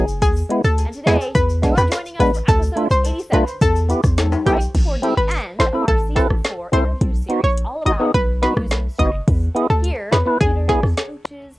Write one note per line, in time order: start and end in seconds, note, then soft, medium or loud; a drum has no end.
0.00 0.23 F#1 medium
0.08 shaker medium
0.22 0.43 E2 loud
0.22 0.32 G#4 medium
0.22 kick loud
0.22 closed hi-hat medium
0.22 shaker medium
0.36 shaker medium
0.49 0.61 G#3 medium
0.49 0.62 B3 medium
0.49 0.62 E4 medium
0.49 closed hi-hat medium
0.64 0.86 D2 medium
0.64 0.75 A4 medium
0.64 shaker medium
0.78 closed hi-hat medium
0.78 shaker medium
0.93 shaker medium
1.06 1.17 E2 medium
1.06 1.18 G#3 medium
1.06 1.18 B3 medium
1.06 1.19 E4 medium
1.06 1.18 G#4 medium
1.06 snare loud
1.06 closed hi-hat medium
1.21 shaker medium
1.35 1.67 E2 loud
1.35 1.45 B4 medium
1.35 kick medium
1.35 closed hi-hat medium
1.35 shaker medium
1.49 shaker medium
1.62 1.74 G#3 medium
1.62 1.75 B3 medium
1.62 1.75 D4 medium
1.62 kick medium
1.62 snare medium
1.62 closed hi-hat soft
1.62 shaker medium
1.77 1.88 E2 loud
1.77 1.88 B4 medium
1.77 cross-stick medium
1.77 shaker medium
1.91 snare loud
1.91 closed hi-hat medium
1.91 shaker medium
2.06 shaker soft
2.19 2.41 A1 loud
2.19 2.31 G#3 medium
2.19 2.31 B3 medium
2.19 2.32 D4 medium
2.19 2.31 B4 medium
2.19 closed hi-hat medium
2.19 shaker medium
2.34 shaker medium
2.48 2.70 D2 loud
2.48 2.59 A4 loud
2.48 kick loud
2.48 closed hi-hat medium
2.48 shaker medium
2.62 shaker medium
2.76 2.87 A3 medium
2.76 2.88 D4 medium
2.76 2.88 F4 medium
2.76 closed hi-hat medium
2.90 3.12 C2 medium
2.90 3.01 C5 medium
2.90 shaker medium
3.05 closed hi-hat medium
3.05 shaker medium
3.19 shaker medium
3.32 3.44 B1 medium
3.32 3.44 A3 medium
3.32 3.44 D4 medium
3.32 3.45 F4 medium
3.32 3.44 B4 medium
3.32 closed hi-hat medium
3.48 shaker medium
3.61 3.93 E2 loud
3.61 4.02 A4 loud
3.61 kick medium
3.61 closed hi-hat medium
3.61 shaker medium
3.76 shaker medium
3.89 4.01 B3 medium
3.89 4.01 E4 medium
3.89 4.02 G4 medium
3.89 closed hi-hat medium
3.89 shaker medium
4.03 4.36 E2 medium
4.03 kick medium
4.03 cross-stick medium
4.03 shaker medium
4.18 snare loud
4.18 closed hi-hat medium
4.18 high timbale medium
4.18 shaker medium
4.32 high timbale medium
4.32 shaker soft
4.46 4.68 B1 medium
4.46 4.57 B3 medium
4.46 4.58 E4 medium
4.46 4.57 G4 medium
4.46 4.58 A4 medium
4.46 kick medium
4.46 closed hi-hat medium
4.46 shaker medium
4.61 shaker medium
4.75 4.96 A1 loud
4.75 kick loud
4.75 closed hi-hat medium
4.75 crash medium
5.02 5.14 C4 medium
5.02 5.14 E4 medium
5.02 5.15 A4 medium
5.02 closed hi-hat medium
5.17 5.38 G#1 medium
5.17 5.28 B4 medium
5.31 closed hi-hat medium
5.59 5.70 A1 medium
5.59 5.65 E4 medium
5.59 5.66 A4 medium
5.59 5.70 C5 medium
5.59 snare loud
5.59 closed hi-hat medium
5.73 5.85 C4 medium
5.73 5.85 E4 medium
5.73 5.86 A4 medium
5.88 6.20 A1 medium
5.88 5.98 A4 medium
5.88 kick medium
5.88 closed hi-hat medium
6.15 6.27 C4 medium
6.15 6.28 E4 medium
6.15 6.27 A4 medium
6.15 6.28 B4 medium
6.15 kick medium
6.15 snare medium
6.15 closed hi-hat soft
6.30 6.41 A1 loud
6.30 cross-stick medium
6.44 snare loud
6.44 closed hi-hat medium
6.72 6.94 C2 loud
6.72 6.84 C4 medium
6.72 6.84 E4 medium
6.72 6.85 A4 medium
6.72 6.84 C5 medium
6.72 closed hi-hat medium
7.01 7.22 B1 loud
7.01 kick loud
7.01 closed hi-hat medium
7.29 7.40 B3 medium
7.29 7.41 D#4 medium
7.29 7.41 F#4 medium
7.29 closed hi-hat medium
7.44 7.65 A#1 loud
7.44 7.54 C#5 medium
7.58 closed hi-hat medium
7.85 7.97 G#1 medium
7.85 7.91 D#4 medium
7.85 7.92 F#4 medium
7.85 7.97 D#5 medium
7.85 closed hi-hat medium
7.99 8.11 B3 medium
7.99 8.12 D#4 medium
7.99 8.12 G#4 medium
8.14 8.46 B1 loud
8.14 8.25 B4 medium
8.14 kick medium
8.14 closed hi-hat medium
8.42 8.54 B3 medium
8.42 8.54 D#4 medium
8.42 8.55 F#4 medium
8.42 8.53 B4 medium
8.42 snare medium
8.42 closed hi-hat soft
8.57 8.89 B1 medium
8.57 kick medium
8.57 cross-stick medium
8.71 snare loud
8.71 closed hi-hat medium
8.98 9.21 F#1 medium
8.98 9.10 B3 medium
8.98 9.11 D#4 medium
8.98 9.11 F#4 medium
8.98 9.10 D#5 medium
8.98 kick medium
8.98 closed hi-hat medium
9.28 9.49 E2 loud
9.28 kick loud
9.28 closed hi-hat medium
9.55 9.67 B3 medium
9.55 9.67 E4 medium
9.55 9.67 G#4 medium
9.55 closed hi-hat medium
9.70 9.91 D2 loud
9.70 9.80 A4 medium
9.84 closed hi-hat medium
10.11 10.23 E2 medium
10.11 10.18 E4 medium
10.11 10.19 G#4 medium
10.11 10.23 B4 medium
10.11 snare loud
10.11 closed hi-hat medium
10.25 10.37 B3 medium
10.25 10.38 E4 medium
10.25 10.38 B4 medium
10.41 10.73 E2 loud
10.41 10.51 G#4 medium
10.41 kick medium
10.41 closed hi-hat medium
10.68 10.80 B3 medium
10.68 10.80 E4 medium
10.68 10.79 G#4 medium
10.68 10.81 G#4 medium
10.68 kick medium
10.68 snare medium
10.68 closed hi-hat soft
10.83 10.94 E2 loud
10.83 cross-stick medium
10.97 snare loud
10.97 closed hi-hat medium